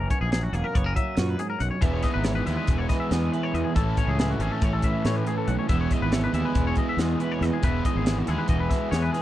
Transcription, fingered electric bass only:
0.21 0.47 A#1 medium
0.52 0.61 E1 medium
0.76 0.93 F#1 medium
1.18 1.35 F#2 medium
1.60 1.69 B1 medium
1.82 1.99 E1 loud
2.15 2.41 G#1 medium
2.47 2.56 D#2 medium
2.68 2.85 E1 medium
3.11 3.28 E2 medium
3.54 3.63 E2 medium
3.75 3.93 A1 loud
4.07 4.33 C#2 medium
4.39 4.48 G#1 medium
4.62 4.79 A1 medium
5.05 5.22 A2 medium
5.48 5.56 B1 medium
5.69 5.86 E1 loud
6.01 6.27 G#1 medium
6.33 6.42 D#2 medium
6.55 6.72 E1 medium
6.97 7.15 E2 medium
7.41 7.50 E2 medium
7.63 7.80 E1 medium
7.95 8.21 G#1 medium
8.28 8.36 D#2 medium
8.49 8.66 E1 medium
8.92 9.09 E2 medium

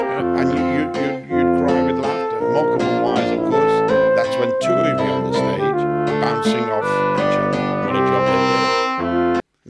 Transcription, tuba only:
0.18 0.91 F2 medium
1.31 2.03 F2 loud
2.40 3.52 A#1 loud
3.51 4.23 A1 loud
4.60 5.34 C2 medium
5.36 5.53 C2 loud
5.55 5.72 D2 medium
5.72 6.43 D2 medium
6.81 7.90 G1 medium
7.89 8.60 C2 medium
8.97 9.35 F2 medium

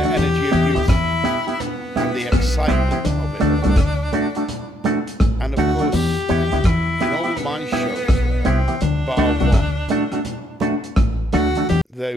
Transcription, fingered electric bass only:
0.18 0.38 E2 loud
0.54 0.74 E2 medium
0.77 0.88 D2 medium
0.89 1.21 E2 medium
2.33 2.65 B1 medium
2.70 2.90 C2 medium
3.06 3.26 D2 loud
3.42 3.62 D2 loud
3.65 3.77 C2 loud
3.77 4.09 D2 medium
5.21 5.53 A1 medium
5.58 5.78 D2 loud
5.94 6.14 E2 loud
6.30 6.50 E2 medium
6.53 6.64 D2 medium
6.65 6.97 E2 medium
8.10 8.42 B1 medium
8.46 8.66 C2 medium
8.82 9.02 D2 loud
9.18 9.38 D2 loud
9.41 9.53 C2 medium
9.53 9.86 D2 medium
10.98 11.30 A1 medium
11.34 11.54 D2 loud
11.71 11.82 E2 loud

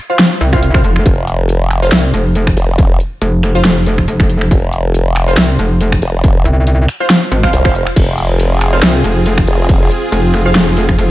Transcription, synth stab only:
0.10 0.16 F4 loud
0.10 0.16 C5 medium
0.10 0.16 F5 loud
0.53 0.62 F4 medium
0.53 0.62 C5 medium
0.53 0.62 F5 loud
0.74 0.80 F4 medium
0.74 0.80 C5 medium
0.74 0.80 F5 loud
1.82 1.88 F4 loud
1.82 1.88 C5 medium
1.82 1.88 F5 loud
3.55 3.61 F4 medium
3.55 3.61 C5 medium
3.55 3.61 F5 loud
5.28 5.34 F4 medium
5.28 5.34 C5 medium
5.28 5.34 F5 loud
7.00 7.06 F4 loud
7.00 7.06 C5 medium
7.00 7.06 F5 loud
7.43 7.53 F4 medium
7.43 7.53 C5 medium
7.43 7.53 F5 loud
7.65 7.71 F4 medium
7.65 7.71 C5 medium
7.65 7.71 F5 loud
8.73 8.79 F4 loud
8.73 8.79 C5 medium
8.73 8.79 F5 loud
10.46 10.52 F4 medium
10.46 10.52 C5 medium
10.46 10.52 F5 loud

